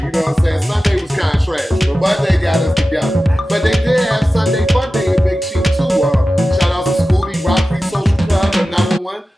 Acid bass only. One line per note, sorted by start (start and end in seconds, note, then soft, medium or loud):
0.03 0.09 C#3 medium
0.14 0.21 F#3 loud
0.27 0.33 C#3 medium
0.38 0.49 F#2 loud
0.51 0.63 F#2 medium
0.62 0.73 C#3 loud
0.75 0.81 E2 medium
0.86 0.97 F#2 medium
1.10 1.17 C#3 medium
1.23 1.29 F#2 medium
1.34 1.45 F#2 loud
1.71 1.77 E2 medium
1.95 2.01 C#3 medium
2.06 2.13 F#3 loud
2.19 2.25 C#3 medium
2.30 2.41 F#2 loud
2.43 2.55 F#2 medium
2.54 2.65 C#3 loud
2.67 2.73 E2 medium
2.78 2.89 F#2 medium
3.02 3.09 C#3 medium
3.15 3.21 F#2 medium
3.26 3.37 F#2 loud
3.63 3.69 E2 medium
3.87 3.93 C#3 medium
3.98 4.05 F#3 loud
4.11 4.17 C#3 medium
4.22 4.33 F#2 loud
4.35 4.47 F#2 medium
4.46 4.57 C#3 loud
4.59 4.65 E2 medium
4.70 4.81 F#2 medium
4.94 5.01 C#3 medium
5.07 5.13 F#2 medium
5.18 5.29 F#2 loud
5.55 5.61 E2 medium
5.79 5.85 C#3 medium
5.90 5.97 F#3 loud
6.03 6.09 C#3 medium
6.14 6.24 F#2 loud
6.27 6.39 F#2 medium
6.38 6.48 C#3 loud
6.51 6.57 E2 medium
6.62 6.72 F#2 medium
6.86 6.93 C#3 medium
6.99 7.05 F#2 medium
7.10 7.21 F#2 loud
7.47 7.53 E2 medium
7.71 7.77 C#3 medium
7.82 7.89 F#3 loud
7.95 8.01 C#3 medium
8.06 8.16 F#2 loud
8.19 8.25 F#2 medium
8.30 8.37 E2 loud
8.43 8.49 E2 medium
8.54 8.64 F#3 loud
8.78 8.85 G#2 loud
8.91 8.97 E3 medium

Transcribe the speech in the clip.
You know what I'm saying? Sunday was kind of trash, but Monday got us together. But they did have Sunday Fun Day in Big Chief too. Uh, shout out to Scooty, Rock Creek Social Club, another one.